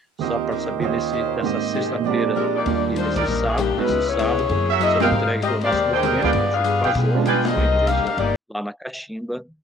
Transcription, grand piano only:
0.19 0.78 D#2 soft
0.19 0.79 D#3 soft
0.19 0.83 C4 soft
0.19 0.82 F4 soft
0.24 0.83 G4 soft
0.79 1.42 D#2 soft
0.79 1.41 D#3 soft
0.79 1.44 C#4 soft
0.79 1.26 C5 soft
0.83 1.44 F4 soft
0.83 1.44 G4 soft
1.13 1.27 D#5 soft
1.21 1.33 C#5 soft
1.28 1.38 C5 soft
1.36 1.47 A#4 soft
1.41 2.04 G#2 soft
1.41 2.04 D#3 soft
1.41 2.05 A#3 soft
1.41 2.05 C4 soft
1.46 2.06 G4 soft
1.99 2.64 A#2 soft
1.99 2.65 F3 soft
2.03 2.66 G#3 soft
2.03 2.67 C4 soft
2.08 2.66 D4 soft
2.08 2.69 G4 soft
2.67 3.13 G3 soft
2.67 3.13 A#3 soft
2.67 3.13 D4 soft
2.67 3.13 F4 soft
3.77 3.88 G#3 medium
3.77 3.88 B3 soft
3.77 3.88 D#4 soft
3.77 3.88 F#4 medium
5.01 5.11 G3 soft
5.01 5.11 A#3 soft
5.01 5.11 C4 soft
5.01 5.11 D#4 medium
6.23 6.33 G#3 medium
6.23 6.33 B3 medium
6.23 6.33 D4 medium
6.23 6.33 F4 medium
7.14 7.54 G#3 medium
7.14 7.54 B3 medium
7.14 7.54 D4 medium
7.14 7.54 F4 medium

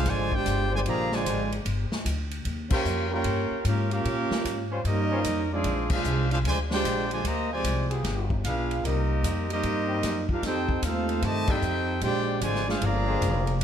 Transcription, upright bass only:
0.06 0.44 G#1 loud
0.46 0.84 G1 loud
0.85 1.24 A#1 medium
1.26 1.64 G#1 loud
1.65 1.89 G1 medium
1.91 muted upright bass stroke soft
2.05 2.44 D2 loud
2.45 2.84 D#2 loud
2.85 3.23 F2 medium
3.24 3.49 G2 medium
3.51 muted upright bass stroke soft
3.65 4.03 G#2 loud
4.05 4.29 A#2 medium
4.30 muted upright bass stroke soft
4.45 4.83 G#2 loud
4.85 5.23 G2 medium
5.24 5.63 F2 loud
5.64 6.03 A#1 medium
6.04 6.43 C2 loud
6.44 6.83 D2 loud
6.84 7.23 A#1 medium
7.24 7.62 D2 medium
7.64 8.02 C2 medium
8.04 8.42 G1 loud
8.44 8.82 B1 loud
8.84 9.22 C2 medium
9.23 9.62 F2 loud
9.63 10.02 G2 loud
10.03 10.41 F#2 loud
10.42 10.81 F2 medium
10.82 11.21 D#2 loud
11.22 11.61 G2 medium
11.62 12.01 F2 loud
12.01 12.40 A#1 loud
12.41 12.80 G#1 loud
12.81 13.20 G1 loud
13.21 13.60 F1 loud

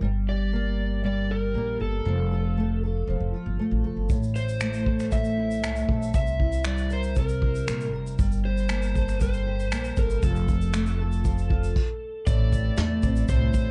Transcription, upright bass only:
0.01 1.50 G1 medium
1.54 1.75 A#1 medium
1.80 2.01 G1 medium
2.05 3.04 F1 medium
3.08 3.18 E1 medium
3.20 3.31 F1 medium
3.46 3.57 G1 medium
3.71 3.82 A1 medium
3.84 3.95 F1 medium
3.97 4.07 G1 medium
4.10 5.63 A1 medium
5.63 5.84 C2 medium
5.89 6.14 A#1 medium
6.14 7.63 C2 loud
7.68 7.93 A#1 medium
7.93 8.14 F1 medium
8.19 9.72 G1 medium
9.72 9.93 A#1 medium
9.97 10.18 G1 medium
10.23 11.72 F1 medium
12.27 12.69 A1 loud
12.77 12.98 E2 medium
13.03 13.24 A1 medium
13.29 13.50 C2 medium
13.54 13.71 E2 medium

